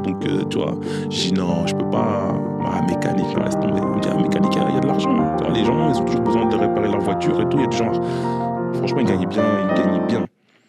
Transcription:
0.00 1.45 G2 soft
0.00 0.40 G3 soft
0.00 1.17 G4 medium
0.21 0.50 D3 soft
0.21 0.50 A#3 soft
0.21 0.50 A4 soft
0.53 0.84 D3 soft
0.85 1.14 D3 soft
0.85 1.14 A#3 soft
0.85 1.14 A4 soft
1.18 1.50 G3 soft
1.49 3.33 G2 soft
1.49 1.75 D5 soft
1.64 1.79 D3 soft
1.64 1.90 G4 soft
1.80 2.06 D3 soft
1.97 2.48 A#3 soft
1.97 2.22 A#5 soft
2.13 2.38 D5 soft
2.29 2.43 D3 soft
2.29 2.54 G4 soft
2.45 2.70 D3 soft
2.60 3.09 A#3 soft
2.60 2.85 A#5 soft
2.76 3.00 G5 soft
2.91 3.16 D3 soft
2.91 3.16 D5 soft
3.07 3.31 G4 soft
3.22 3.37 A#3 soft
3.22 3.37 A#5 soft
3.36 5.13 C2 soft
3.36 3.61 D#5 soft
3.52 3.76 D#3 soft
3.52 3.76 G4 soft
3.66 3.91 G2 soft
3.82 4.30 C4 soft
3.82 4.06 C6 soft
3.98 4.22 D#5 soft
4.13 4.37 D#3 soft
4.13 4.37 G4 soft
4.28 4.52 G2 soft
4.43 4.91 C4 soft
4.43 4.67 C6 medium
4.59 4.82 G5 soft
4.74 4.97 D#3 soft
4.74 4.97 D#5 soft
4.88 5.12 G4 soft
5.04 5.18 C4 soft
5.04 5.18 C6 soft
5.18 7.03 D#2 medium
5.18 5.42 F5 soft
5.33 5.57 F3 soft
5.33 5.57 G4 soft
5.49 5.72 A#2 soft
5.65 6.13 A#3 soft
5.65 5.88 A#5 soft
5.80 6.04 F5 soft
5.96 6.20 F3 soft
5.96 6.20 G4 soft
6.10 6.35 A#2 soft
6.26 6.77 A#3 soft
6.26 6.51 A#5 soft
6.42 6.68 G5 soft
6.58 6.84 F3 soft
6.58 6.84 F5 soft
6.75 7.01 G4 soft
6.91 7.07 A#3 soft
6.91 7.07 A#5 soft
7.06 9.04 F2 soft
7.06 7.34 F5 soft
7.23 7.50 F3 soft
7.23 7.50 F4 soft
7.40 7.67 C3 soft
7.57 8.11 A#3 soft
7.57 7.84 A#5 soft
7.74 8.01 F5 soft
7.90 8.18 F3 soft
7.90 8.18 F4 soft
8.07 8.34 C3 soft
8.23 8.78 A#3 soft
8.23 8.51 A#5 soft
8.40 8.68 F5 soft
8.57 8.85 F3 soft
8.57 8.85 F4 soft
8.74 9.01 C3 soft
8.91 9.08 A#3 soft
8.91 9.08 A#5 soft
9.05 9.68 G1 soft
9.05 9.69 G2 medium
9.38 9.69 D4 medium
9.38 9.71 D5 medium
9.69 10.25 F3 soft
9.69 10.25 A3 soft
9.69 10.25 C4 soft
9.69 10.25 D#4 medium
9.69 10.25 D#5 medium

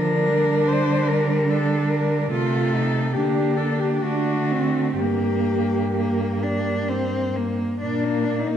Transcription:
0.00 2.27 D3 medium
0.00 0.29 F3 medium
0.00 1.47 D4 medium
0.00 0.69 A#4 medium
0.28 2.31 G3 medium
0.68 1.09 C5 medium
1.08 1.52 A#4 medium
1.49 2.30 D4 medium
1.49 1.91 A4 medium
1.90 2.31 A#4 medium
2.31 3.17 C3 medium
2.31 3.14 A3 medium
2.31 2.75 F4 medium
2.31 3.15 A4 medium
2.73 3.14 D#4 medium
3.13 4.05 D3 medium
3.13 4.04 A#3 medium
3.13 4.02 D4 medium
3.13 3.59 G4 medium
3.57 3.81 A4 medium
3.79 4.04 G4 medium
4.03 4.97 D3 medium
4.03 5.01 A3 soft
4.03 4.52 D4 medium
4.03 4.95 F#4 medium
4.51 5.01 C4 medium
4.96 7.57 G2 medium
4.96 5.87 A#3 medium
4.96 7.62 A#3 medium
4.96 6.85 G4 medium
5.95 6.44 A#3 medium
6.43 6.90 D4 medium
6.89 7.38 C4 medium
7.36 7.80 A#3 medium
7.81 8.57 A#2 medium
7.81 8.57 A#3 medium
7.81 8.06 D4 soft
7.81 8.41 D4 medium
8.04 8.26 A#3 soft
8.24 8.49 D4 soft
8.40 8.57 D#4 medium
8.47 8.57 A#3 soft

